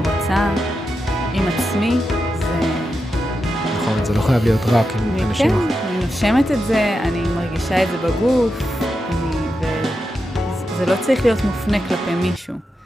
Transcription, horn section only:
X:1
M:4/4
L:1/16
Q:"Swing" 1/4=116
K:E
V:1 name="Horn section"
[G,EG]2 [B,EGB]4 z2 [B,EGB]2 [G,DG]4 z2 | [G,EG]2 [B,EGB]4 z2 [B,EGB]2 [G,EG]4 z2 | z2 [CFAc]2 [B,EGB]4 [CFAc]2 [B,EGB]4 z2 | z2 [G,CEG]2 [G,CEG]2 [F,G,CF]4 [G,CEG]2 [G,CEG]3 z |
z2 [CEAc]2 [B,CEB]4 [CEAc]2 [A,CEA]4 z2 | z2 [G,CEG]2 [G,CEG]2 [F,A,CF]4 [G,CEG]2 [G,A,CG]3 z |]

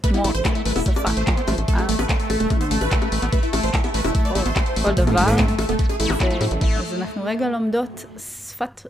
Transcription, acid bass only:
X:1
M:4/4
L:1/16
Q:1/4=146
K:Am
V:1 name="Acid bass"
A, B, A, z A, A, A, B, A, z A, A, A, B, A, z | A, A, A, B, A, z A, A, A, B, A, z A, A, A, B, | A, z A, A, A, B, A, z A, A, A, B, A, z A, A, | A, B, A, z A, A, A, B, A, z E A, B, A, A, z |
A,2 z12 z2 |]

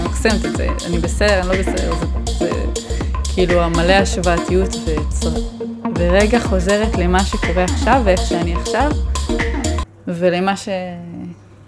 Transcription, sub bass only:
X:1
M:4/4
L:1/16
Q:"Swing 16ths" 1/4=122
K:Bbm
V:1 name="Sub bass" clef=bass
z B,,, B,,, z2 B,,, z B,,, z D,,2 F,,,2 z B,,,2 | z B,,, B,,, z2 B,,, z B,,, z D,,2 F,,,2 z B,,,2 | z B,,, B,,, z2 B,,, z B,,, z D,,2 F,,, z4 | z B,,, B,,, z2 B,,, z B,,, z D,,2 F,,,2 z E,, B,,, |
z B,,, B,,, z2 B,,, z B,,, z D,,2 F,,,2 z E,, B,,, |]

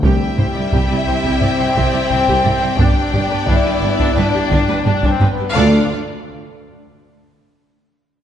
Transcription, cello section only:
X:1
M:4/4
L:1/16
Q:1/4=87
K:C
V:1 name="Cello section" clef=bass
C,, z C,, C,, C,, C,, C,, C,, C,, C,, C,, C,, C,, C,, C,, C,, | G,, z G,, G,, G,, G,, G,, G,, G,, G,, G,, G,, G,, G,, G,, G,, | D,,2 z12 z2 |]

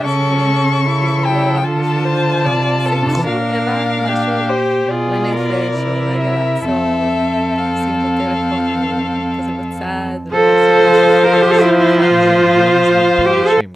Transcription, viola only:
X:1
M:4/4
L:1/16
Q:1/4=72
K:F
V:1 name="Viola"
^C4 E2 E2 F8 | D4 D2 G2 F4 E4 | C12- C3 z | F,16 |]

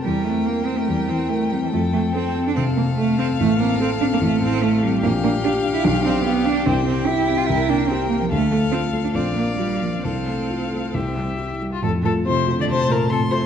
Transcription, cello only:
X:1
M:4/4
L:1/16
Q:1/4=144
K:F
V:1 name="Cello"
G,2 A,2 B,2 C A, G,2 C2 A,2 G, E, | A,2 A,2 C3 D C2 B,2 A,2 C2 | A,2 B,2 C2 D B, A,2 C2 A,2 G, z | B,2 B,2 D3 E D2 C2 =B,2 D2 |
C2 C2 E3 F E2 D2 C2 B, F, | A,2 A,2 C3 D C2 B,2 G,2 F,2 | C12 z4 | A,,2 A,,2 C,3 D, C,2 B,,2 A,,2 C,2 |]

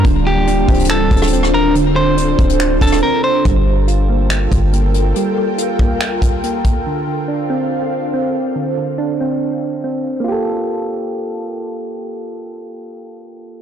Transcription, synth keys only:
X:1
M:4/4
L:1/8
Q:1/4=141
K:Gm
V:1 name="Synth keys"
D, D, D C3 C2 | D, D, D C3 C2 | G, G, F B,3 B,2 | G, G, F B,3 B,2 |
D, D, D C3 C2 | D, D, D C3 C2 | [B,FGA]8- | [B,FGA]8 |]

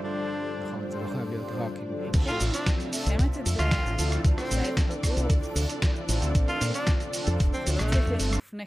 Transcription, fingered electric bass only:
X:1
M:4/4
L:1/16
Q:1/4=114
K:Dm
V:1 name="Fingered electric bass" clef=bass
z16 | D,, z A,,, z4 C,, C,, z F,, D,, z A,,, D,, z | D,, z A,,, z4 C,, D,, z D,, z3 A,,, D,, | B,,, z B,, z4 F,, F,,, z D,, B,,, z F,, G,,, z |]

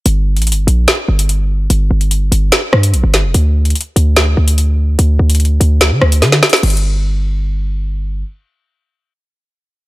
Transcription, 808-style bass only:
X:1
M:4/4
L:1/16
Q:1/4=146
K:Gm
V:1 name="808-style bass" clef=bass
G,,,3 A,,,3/2 G,,,3/2 B,,,2 z2 G,,,6 | G,,,2 G,,,4 G,,,2 z2 G,,2 B,,, G,,,2 F,,, | D,,4 z2 D,,4 D,,6 | D,,2 D,,4 D,,3 D, D,,2 D,2 z2 |
G,,,16 | z16 |]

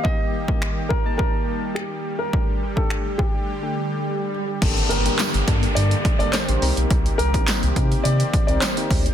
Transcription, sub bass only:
X:1
M:4/4
L:1/16
Q:1/4=105
K:Gm
V:1 name="Sub bass" clef=bass
z16 | z16 | G,,,2 G,,,2 z G,,, G,,2 G,,2 z G,,, z A,,, C,, =B,,, | C,,2 C,,2 z C,, C,2 C,2 z C,, z2 D,,2 |]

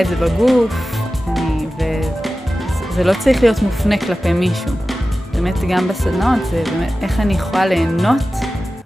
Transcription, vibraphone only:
X:1
M:4/4
L:1/16
Q:"Swing 16ths" 1/4=136
K:Am
V:1 name="Vibraphone"
z2 d z8 g z4 | z2 d d z12 | z2 d z3 c z8 z | A A z4 G G z8 |
z2 d z8 g z4 |]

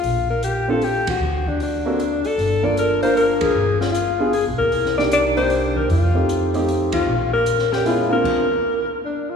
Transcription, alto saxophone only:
X:1
M:3/4
L:1/8
Q:"Swing" 1/4=154
K:Bb
V:1 name="Alto saxophone"
F B G A G _G- | _G D D3 A- | A d B c B _A- | _A F F2 A B- |
B d d c2 B | F4 z F- | F B2 G F B- | B4 D F |]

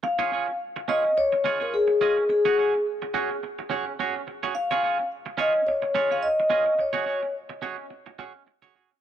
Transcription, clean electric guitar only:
X:1
M:4/4
L:1/16
Q:"Swing 16ths" 1/4=106
K:Db
V:1 name="Clean electric guitar"
z [DFAd] [DFAd] z3 [DFAd]2 z2 [DFAd] [DFAd] z2 [DFAe]2 | z [DGAd] [DGAd] z3 [DGAd]2 z2 [DGAd]2 [DGAd]2 z [DGAd] | z [DFAd] [DFAd] z3 [DFAd]2 z2 [DFAd] [DFAd] z2 [DFAe]2 | z [DGAd] [DGAd] z3 [DGAd]2 z2 [DGAd]2 z [DGAd] [DGAd] z |]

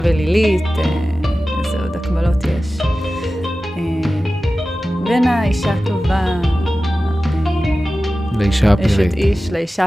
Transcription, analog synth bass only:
X:1
M:4/4
L:1/16
Q:"Swing 16ths" 1/4=75
K:Eb
V:1 name="Analog synth bass" clef=bass
E,,6 D,,4 C,,2 D,,2 F,,2 | F,,2 z F,, G,,2 F,,2 F,2 F,,2 A,,2 D,,2 | E,,6 D,,4 C,,2 D,,2 F,,2 |]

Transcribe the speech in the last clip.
ולילית, איזה עוד הקבלות יש. אה, בין האישה הטובה, אה, לאישה הפראית. אשת איש, לאישה